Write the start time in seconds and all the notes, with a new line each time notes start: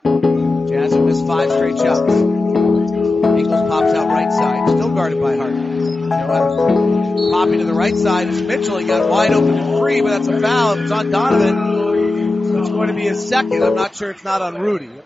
0.05 E3 B3 C#4 G#4
0.23 E3 B3 C#4 G#4
0.91 E3 B3 C#4 G#4
1.39 C#5
1.50 C#5 E5
1.79 B4 D#5
1.97 C#5
2.08 F#3 A3 E4 G#4
2.55 F#3 A3 E4 G#4
3.23 F#3 A3 E4 G#4 E5
3.52 E5
3.81 F#5
3.99 G#5
4.10 A5
4.38 B5
4.67 E3 B3 C#4 G#4
6.11 E5 G#5
6.29 C#5 E5
6.40 C#5
6.58 G#4 B4
6.68 F#3 A3 E4 F#4
6.76 G#4
8.89 A4 C#5
9.00 B4 D#5
9.18 C#5 E5
9.28 E3 B3 C#4 G#4
11.30 F#3 A3 E4 G#4
13.51 G#4 B4
13.62 A4 C#5
13.80 F#4 A4